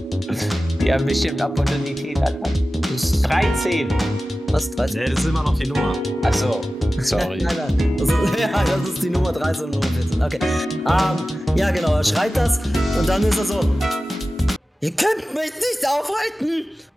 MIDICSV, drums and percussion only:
0, 0, Header, 1, 2, 480
1, 0, Start_track
1, 0, Key_signature, 5, "minor"
1, 0, Tempo, 582524
1, 902, Time_signature, 4, 2, 24, 8
1, 11999, End_track
2, 0, Start_track
2, 0, Title_t, "Drums"
2, 96, Note_on_c, 9, 42, 46
2, 178, Note_off_c, 9, 42, 0
2, 182, Note_on_c, 9, 42, 62
2, 264, Note_off_c, 9, 42, 0
2, 339, Note_on_c, 9, 42, 42
2, 419, Note_on_c, 9, 39, 78
2, 421, Note_off_c, 9, 42, 0
2, 423, Note_on_c, 9, 42, 69
2, 425, Note_on_c, 9, 38, 101
2, 501, Note_off_c, 9, 39, 0
2, 505, Note_off_c, 9, 42, 0
2, 507, Note_off_c, 9, 38, 0
2, 575, Note_on_c, 9, 42, 48
2, 658, Note_off_c, 9, 42, 0
2, 662, Note_on_c, 9, 36, 90
2, 665, Note_on_c, 9, 42, 61
2, 744, Note_off_c, 9, 36, 0
2, 747, Note_off_c, 9, 42, 0
2, 815, Note_on_c, 9, 42, 47
2, 897, Note_off_c, 9, 42, 0
2, 903, Note_on_c, 9, 42, 70
2, 986, Note_off_c, 9, 42, 0
2, 1058, Note_on_c, 9, 42, 45
2, 1140, Note_off_c, 9, 42, 0
2, 1141, Note_on_c, 9, 42, 76
2, 1223, Note_off_c, 9, 42, 0
2, 1294, Note_on_c, 9, 42, 53
2, 1295, Note_on_c, 9, 36, 91
2, 1376, Note_off_c, 9, 42, 0
2, 1376, Note_on_c, 9, 39, 77
2, 1377, Note_off_c, 9, 36, 0
2, 1382, Note_on_c, 9, 38, 99
2, 1382, Note_on_c, 9, 42, 61
2, 1458, Note_off_c, 9, 39, 0
2, 1464, Note_off_c, 9, 38, 0
2, 1464, Note_off_c, 9, 42, 0
2, 1534, Note_on_c, 9, 42, 49
2, 1617, Note_off_c, 9, 42, 0
2, 1623, Note_on_c, 9, 42, 68
2, 1706, Note_off_c, 9, 42, 0
2, 1775, Note_on_c, 9, 36, 86
2, 1778, Note_on_c, 9, 42, 54
2, 1858, Note_off_c, 9, 36, 0
2, 1861, Note_off_c, 9, 42, 0
2, 1865, Note_on_c, 9, 42, 70
2, 1947, Note_off_c, 9, 42, 0
2, 2019, Note_on_c, 9, 38, 63
2, 2019, Note_on_c, 9, 42, 45
2, 2101, Note_off_c, 9, 38, 0
2, 2101, Note_on_c, 9, 36, 87
2, 2102, Note_off_c, 9, 42, 0
2, 2105, Note_on_c, 9, 42, 63
2, 2183, Note_off_c, 9, 36, 0
2, 2187, Note_off_c, 9, 42, 0
2, 2257, Note_on_c, 9, 42, 49
2, 2337, Note_on_c, 9, 39, 79
2, 2339, Note_off_c, 9, 42, 0
2, 2341, Note_on_c, 9, 42, 75
2, 2343, Note_on_c, 9, 38, 103
2, 2419, Note_off_c, 9, 39, 0
2, 2423, Note_off_c, 9, 42, 0
2, 2425, Note_off_c, 9, 38, 0
2, 2495, Note_on_c, 9, 36, 81
2, 2495, Note_on_c, 9, 42, 47
2, 2577, Note_off_c, 9, 36, 0
2, 2577, Note_off_c, 9, 42, 0
2, 2581, Note_on_c, 9, 36, 93
2, 2581, Note_on_c, 9, 42, 65
2, 2663, Note_off_c, 9, 36, 0
2, 2663, Note_off_c, 9, 42, 0
2, 2734, Note_on_c, 9, 42, 48
2, 2817, Note_off_c, 9, 42, 0
2, 2821, Note_on_c, 9, 36, 98
2, 2821, Note_on_c, 9, 42, 66
2, 2903, Note_off_c, 9, 36, 0
2, 2903, Note_off_c, 9, 42, 0
2, 2973, Note_on_c, 9, 42, 50
2, 3056, Note_off_c, 9, 42, 0
2, 3064, Note_on_c, 9, 42, 75
2, 3147, Note_off_c, 9, 42, 0
2, 3214, Note_on_c, 9, 42, 47
2, 3215, Note_on_c, 9, 36, 98
2, 3294, Note_on_c, 9, 39, 81
2, 3296, Note_off_c, 9, 42, 0
2, 3297, Note_off_c, 9, 36, 0
2, 3300, Note_on_c, 9, 38, 97
2, 3301, Note_on_c, 9, 42, 66
2, 3377, Note_off_c, 9, 39, 0
2, 3383, Note_off_c, 9, 38, 0
2, 3383, Note_off_c, 9, 42, 0
2, 3456, Note_on_c, 9, 42, 49
2, 3538, Note_off_c, 9, 42, 0
2, 3541, Note_on_c, 9, 42, 65
2, 3624, Note_off_c, 9, 42, 0
2, 3693, Note_on_c, 9, 36, 86
2, 3695, Note_on_c, 9, 42, 55
2, 3776, Note_off_c, 9, 36, 0
2, 3778, Note_off_c, 9, 42, 0
2, 3780, Note_on_c, 9, 42, 73
2, 3862, Note_off_c, 9, 42, 0
2, 3935, Note_on_c, 9, 42, 50
2, 4017, Note_off_c, 9, 42, 0
2, 4019, Note_on_c, 9, 42, 62
2, 4102, Note_off_c, 9, 42, 0
2, 4175, Note_on_c, 9, 42, 45
2, 4258, Note_off_c, 9, 42, 0
2, 4258, Note_on_c, 9, 39, 79
2, 4262, Note_on_c, 9, 42, 67
2, 4264, Note_on_c, 9, 38, 98
2, 4340, Note_off_c, 9, 39, 0
2, 4344, Note_off_c, 9, 42, 0
2, 4346, Note_off_c, 9, 38, 0
2, 4416, Note_on_c, 9, 42, 43
2, 4498, Note_off_c, 9, 42, 0
2, 4502, Note_on_c, 9, 36, 88
2, 4503, Note_on_c, 9, 42, 64
2, 4584, Note_off_c, 9, 36, 0
2, 4586, Note_off_c, 9, 42, 0
2, 4655, Note_on_c, 9, 42, 49
2, 4737, Note_off_c, 9, 42, 0
2, 4739, Note_on_c, 9, 42, 65
2, 4822, Note_off_c, 9, 42, 0
2, 4896, Note_on_c, 9, 42, 45
2, 4978, Note_off_c, 9, 42, 0
2, 4983, Note_on_c, 9, 42, 76
2, 5066, Note_off_c, 9, 42, 0
2, 5135, Note_on_c, 9, 36, 93
2, 5136, Note_on_c, 9, 42, 46
2, 5217, Note_off_c, 9, 36, 0
2, 5217, Note_on_c, 9, 39, 77
2, 5218, Note_off_c, 9, 42, 0
2, 5223, Note_on_c, 9, 38, 99
2, 5223, Note_on_c, 9, 42, 60
2, 5299, Note_off_c, 9, 39, 0
2, 5305, Note_off_c, 9, 38, 0
2, 5305, Note_off_c, 9, 42, 0
2, 5376, Note_on_c, 9, 42, 50
2, 5459, Note_off_c, 9, 42, 0
2, 5461, Note_on_c, 9, 42, 65
2, 5544, Note_off_c, 9, 42, 0
2, 5615, Note_on_c, 9, 36, 81
2, 5618, Note_on_c, 9, 42, 59
2, 5697, Note_off_c, 9, 36, 0
2, 5701, Note_off_c, 9, 42, 0
2, 5703, Note_on_c, 9, 42, 73
2, 5785, Note_off_c, 9, 42, 0
2, 5859, Note_on_c, 9, 42, 49
2, 5938, Note_off_c, 9, 42, 0
2, 5938, Note_on_c, 9, 42, 68
2, 6021, Note_off_c, 9, 42, 0
2, 6097, Note_on_c, 9, 42, 49
2, 6178, Note_on_c, 9, 39, 77
2, 6179, Note_off_c, 9, 42, 0
2, 6182, Note_on_c, 9, 42, 65
2, 6184, Note_on_c, 9, 38, 99
2, 6260, Note_off_c, 9, 39, 0
2, 6264, Note_off_c, 9, 42, 0
2, 6266, Note_off_c, 9, 38, 0
2, 6336, Note_on_c, 9, 36, 80
2, 6338, Note_on_c, 9, 42, 50
2, 6419, Note_off_c, 9, 36, 0
2, 6421, Note_off_c, 9, 42, 0
2, 6423, Note_on_c, 9, 36, 88
2, 6424, Note_on_c, 9, 42, 61
2, 6505, Note_off_c, 9, 36, 0
2, 6506, Note_off_c, 9, 42, 0
2, 6578, Note_on_c, 9, 42, 50
2, 6661, Note_off_c, 9, 42, 0
2, 6664, Note_on_c, 9, 36, 103
2, 6666, Note_on_c, 9, 42, 67
2, 6746, Note_off_c, 9, 36, 0
2, 6749, Note_off_c, 9, 42, 0
2, 6820, Note_on_c, 9, 42, 47
2, 6903, Note_off_c, 9, 42, 0
2, 6907, Note_on_c, 9, 42, 76
2, 6989, Note_off_c, 9, 42, 0
2, 7057, Note_on_c, 9, 36, 88
2, 7058, Note_on_c, 9, 42, 51
2, 7139, Note_off_c, 9, 36, 0
2, 7139, Note_on_c, 9, 39, 82
2, 7141, Note_off_c, 9, 42, 0
2, 7145, Note_on_c, 9, 38, 104
2, 7145, Note_on_c, 9, 42, 62
2, 7222, Note_off_c, 9, 39, 0
2, 7228, Note_off_c, 9, 38, 0
2, 7228, Note_off_c, 9, 42, 0
2, 7301, Note_on_c, 9, 42, 54
2, 7382, Note_off_c, 9, 42, 0
2, 7382, Note_on_c, 9, 42, 66
2, 7465, Note_off_c, 9, 42, 0
2, 7535, Note_on_c, 9, 36, 89
2, 7539, Note_on_c, 9, 42, 58
2, 7618, Note_off_c, 9, 36, 0
2, 7622, Note_off_c, 9, 42, 0
2, 7622, Note_on_c, 9, 42, 70
2, 7704, Note_off_c, 9, 42, 0
2, 7780, Note_on_c, 9, 42, 46
2, 7861, Note_off_c, 9, 42, 0
2, 7861, Note_on_c, 9, 42, 65
2, 7944, Note_off_c, 9, 42, 0
2, 8018, Note_on_c, 9, 42, 49
2, 8097, Note_on_c, 9, 39, 81
2, 8100, Note_off_c, 9, 42, 0
2, 8101, Note_on_c, 9, 42, 69
2, 8103, Note_on_c, 9, 38, 98
2, 8180, Note_off_c, 9, 39, 0
2, 8184, Note_off_c, 9, 42, 0
2, 8186, Note_off_c, 9, 38, 0
2, 8254, Note_on_c, 9, 42, 46
2, 8336, Note_off_c, 9, 42, 0
2, 8341, Note_on_c, 9, 42, 60
2, 8342, Note_on_c, 9, 36, 95
2, 8424, Note_off_c, 9, 36, 0
2, 8424, Note_off_c, 9, 42, 0
2, 8492, Note_on_c, 9, 42, 49
2, 8574, Note_off_c, 9, 42, 0
2, 8579, Note_on_c, 9, 42, 68
2, 8661, Note_off_c, 9, 42, 0
2, 8730, Note_on_c, 9, 42, 46
2, 8813, Note_off_c, 9, 42, 0
2, 8821, Note_on_c, 9, 42, 75
2, 8903, Note_off_c, 9, 42, 0
2, 8971, Note_on_c, 9, 42, 47
2, 8974, Note_on_c, 9, 36, 86
2, 9053, Note_off_c, 9, 42, 0
2, 9055, Note_on_c, 9, 39, 82
2, 9057, Note_off_c, 9, 36, 0
2, 9061, Note_on_c, 9, 38, 100
2, 9062, Note_on_c, 9, 42, 59
2, 9138, Note_off_c, 9, 39, 0
2, 9144, Note_off_c, 9, 38, 0
2, 9144, Note_off_c, 9, 42, 0
2, 9213, Note_on_c, 9, 42, 53
2, 9296, Note_off_c, 9, 42, 0
2, 9300, Note_on_c, 9, 42, 71
2, 9382, Note_off_c, 9, 42, 0
2, 9455, Note_on_c, 9, 36, 89
2, 9457, Note_on_c, 9, 42, 59
2, 9537, Note_off_c, 9, 36, 0
2, 9539, Note_off_c, 9, 42, 0
2, 9541, Note_on_c, 9, 42, 71
2, 9624, Note_off_c, 9, 42, 0
2, 9697, Note_on_c, 9, 38, 67
2, 9697, Note_on_c, 9, 42, 49
2, 9779, Note_off_c, 9, 38, 0
2, 9779, Note_off_c, 9, 42, 0
2, 9780, Note_on_c, 9, 42, 65
2, 9781, Note_on_c, 9, 36, 84
2, 9862, Note_off_c, 9, 42, 0
2, 9863, Note_off_c, 9, 36, 0
2, 9935, Note_on_c, 9, 42, 47
2, 10017, Note_on_c, 9, 39, 82
2, 10018, Note_off_c, 9, 42, 0
2, 10021, Note_on_c, 9, 42, 70
2, 10023, Note_on_c, 9, 38, 102
2, 10100, Note_off_c, 9, 39, 0
2, 10104, Note_off_c, 9, 42, 0
2, 10106, Note_off_c, 9, 38, 0
2, 10175, Note_on_c, 9, 42, 49
2, 10176, Note_on_c, 9, 36, 74
2, 10258, Note_off_c, 9, 36, 0
2, 10258, Note_off_c, 9, 42, 0
2, 10262, Note_on_c, 9, 36, 89
2, 10262, Note_on_c, 9, 42, 65
2, 10345, Note_off_c, 9, 36, 0
2, 10345, Note_off_c, 9, 42, 0
2, 10416, Note_on_c, 9, 42, 51
2, 10499, Note_off_c, 9, 42, 0
2, 10502, Note_on_c, 9, 42, 70
2, 10502, Note_on_c, 9, 49, 88
2, 10503, Note_on_c, 9, 36, 97
2, 10503, Note_on_c, 9, 82, 59
2, 10585, Note_off_c, 9, 36, 0
2, 10585, Note_off_c, 9, 42, 0
2, 10585, Note_off_c, 9, 49, 0
2, 10585, Note_off_c, 9, 82, 0
2, 10654, Note_on_c, 9, 82, 52
2, 10656, Note_on_c, 9, 42, 45
2, 10736, Note_off_c, 9, 82, 0
2, 10738, Note_off_c, 9, 42, 0
2, 10743, Note_on_c, 9, 42, 75
2, 10743, Note_on_c, 9, 82, 50
2, 10825, Note_off_c, 9, 82, 0
2, 10826, Note_off_c, 9, 42, 0
2, 10896, Note_on_c, 9, 42, 48
2, 10897, Note_on_c, 9, 36, 95
2, 10898, Note_on_c, 9, 82, 45
2, 10975, Note_on_c, 9, 39, 84
2, 10978, Note_off_c, 9, 42, 0
2, 10979, Note_off_c, 9, 36, 0
2, 10980, Note_off_c, 9, 82, 0
2, 10981, Note_on_c, 9, 38, 100
2, 10981, Note_on_c, 9, 42, 60
2, 10984, Note_on_c, 9, 82, 71
2, 11058, Note_off_c, 9, 39, 0
2, 11064, Note_off_c, 9, 38, 0
2, 11064, Note_off_c, 9, 42, 0
2, 11066, Note_off_c, 9, 82, 0
2, 11135, Note_on_c, 9, 82, 46
2, 11136, Note_on_c, 9, 42, 49
2, 11217, Note_off_c, 9, 82, 0
2, 11218, Note_off_c, 9, 42, 0
2, 11221, Note_on_c, 9, 42, 64
2, 11221, Note_on_c, 9, 82, 49
2, 11223, Note_on_c, 9, 36, 92
2, 11304, Note_off_c, 9, 42, 0
2, 11304, Note_off_c, 9, 82, 0
2, 11305, Note_off_c, 9, 36, 0
2, 11377, Note_on_c, 9, 82, 47
2, 11379, Note_on_c, 9, 42, 58
2, 11459, Note_off_c, 9, 82, 0
2, 11461, Note_off_c, 9, 42, 0
2, 11463, Note_on_c, 9, 42, 74
2, 11464, Note_on_c, 9, 82, 66
2, 11546, Note_off_c, 9, 42, 0
2, 11546, Note_off_c, 9, 82, 0
2, 11619, Note_on_c, 9, 38, 67
2, 11619, Note_on_c, 9, 82, 45
2, 11620, Note_on_c, 9, 42, 47
2, 11701, Note_off_c, 9, 38, 0
2, 11702, Note_off_c, 9, 42, 0
2, 11702, Note_off_c, 9, 82, 0
2, 11703, Note_on_c, 9, 82, 44
2, 11707, Note_on_c, 9, 42, 68
2, 11785, Note_off_c, 9, 82, 0
2, 11789, Note_off_c, 9, 42, 0
2, 11859, Note_on_c, 9, 36, 95
2, 11859, Note_on_c, 9, 42, 48
2, 11859, Note_on_c, 9, 82, 41
2, 11939, Note_on_c, 9, 39, 87
2, 11941, Note_off_c, 9, 36, 0
2, 11942, Note_off_c, 9, 42, 0
2, 11942, Note_off_c, 9, 82, 0
2, 11943, Note_on_c, 9, 42, 73
2, 11945, Note_on_c, 9, 38, 105
2, 11946, Note_on_c, 9, 82, 72
2, 11999, Note_off_c, 9, 38, 0
2, 11999, Note_off_c, 9, 39, 0
2, 11999, Note_off_c, 9, 42, 0
2, 11999, Note_off_c, 9, 82, 0
2, 11999, End_track
0, 0, End_of_file